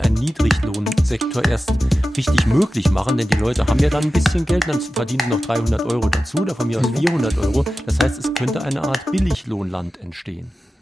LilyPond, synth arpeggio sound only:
\new Staff \with { instrumentName = "Synth arpeggio sound" } { \time 4/4 \key c \dorian \tempo 4 = 128 a16 r8 d'16 r16 d'16 r16 a16 r8 d'16 r16 d'16 r16 a16 r16 | r16 d'16 r16 d'16 r16 a16 r8 d'16 r16 d'16 r16 a16 r8 d'16 | r16 d'16 r16 a16 r8 d'16 r16 d'16 r16 a16 r8 d'16 r16 d'16 | r16 d'16 r16 a16 r8 d'16 r16 d'16 r16 a16 r8 d'16 r16 d'16 |
r16 a16 r8 d'16 r16 d'16 r16 a16 r8 d'16 r16 d'16 r16 a16 | }